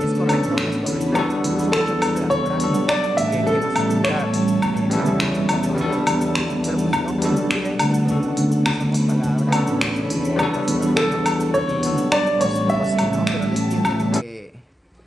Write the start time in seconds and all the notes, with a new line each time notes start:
Already playing: B3 C#4 D4 F#4 A4 C#5 B5
0.00 D2, kick, shaker
0.15 shaker
0.26 B3 C#4 D4, open hi-hat, low woodblock
0.31 F#4 A4
0.44 A1, shaker
0.58 finger snap, kick, shaker
0.72 shaker
0.86 E2, open hi-hat
1.01 shaker
1.12 G3 B3 D4, kick, low woodblock, shaker
1.16 F#4 A4 F#5 A5
1.30 shaker
1.44 E2, open hi-hat
1.59 shaker
1.72 A4, finger snap, kick, shaker
1.88 E2, shaker
2.02 open hi-hat, low woodblock
2.16 shaker
2.30 E2 C#5, kick, shaker
2.46 shaker
2.57 G3 B3 D4, open hi-hat
2.62 F#4 A4
2.74 B1, shaker
2.88 D5, finger snap, kick, low woodblock, shaker
3.04 shaker
3.17 A1 E5, open hi-hat
3.32 shaker
3.43 G3 B3 C#4 A4 C#5 E5, kick, shaker
3.48 E4 A4
3.62 shaker
3.76 A1, open hi-hat, low woodblock
3.90 shaker
4.04 C#5, finger snap, kick, shaker
4.19 A1, shaker
4.34 open hi-hat
4.48 shaker
4.62 A1, kick, low woodblock, shaker
4.77 shaker
4.90 G3 B3 C#4 E4 A4, open hi-hat
5.02 E2 G3 B3 C#4, shaker
5.07 E4 A4
5.20 finger snap, kick, shaker
5.35 shaker
5.49 E2, open hi-hat, low woodblock
5.63 shaker
5.74 G3 B3 D4 F#5, kick, shaker
5.80 F#4 A4
5.92 shaker
6.07 E2, open hi-hat, low woodblock
6.21 shaker
6.35 finger snap, kick, shaker
6.50 E2, shaker
6.64 open hi-hat
6.79 shaker
6.93 E2, kick, low woodblock, shaker
7.08 shaker
7.19 G3 B3 D4, open hi-hat
7.24 F#4 A4
7.36 B1, shaker
7.51 finger snap, kick, shaker
7.65 shaker
7.79 D2, open hi-hat, low woodblock
7.94 shaker
8.05 B3 C#4 D4 A4 C#5 B5, kick, shaker
8.11 F#4 A4
8.23 shaker
8.37 D2, open hi-hat
8.52 shaker
8.66 finger snap, kick, low woodblock, shaker
8.80 D2, shaker
8.94 open hi-hat
9.09 shaker
9.24 D2, kick, shaker
9.38 shaker
9.49 B3 C#4 D4, open hi-hat, low woodblock
9.54 F#4 A4
9.67 A1, shaker
9.81 finger snap, kick, shaker
9.96 shaker
10.10 E2, open hi-hat
10.25 shaker
10.36 G3 B3 D4 F#5 A5, kick, low woodblock, shaker
10.41 F#4 A4
10.54 shaker
10.68 E2, open hi-hat
10.82 shaker
10.96 A4, finger snap, kick, shaker
11.11 E2, shaker
11.26 open hi-hat, low woodblock
11.40 shaker
11.54 E2 C#5, kick, shaker
11.69 shaker
11.80 G3 B3 D4, open hi-hat
11.85 F#4 A4
11.98 B1, shaker
12.12 D5, finger snap, kick, low woodblock, shaker
12.27 shaker
12.41 A1 C#5, open hi-hat
12.55 shaker
12.66 G3 B3 C#4 C#5 E5, kick, shaker
12.71 E4 A4
12.84 shaker
12.99 A1, open hi-hat, low woodblock
13.13 shaker
13.27 finger snap, kick, shaker
13.42 A1, shaker
13.56 open hi-hat
13.71 shaker
13.85 A1, kick, low woodblock, shaker
13.99 shaker
14.12 G3 B3 C#4 E4 A4, open hi-hat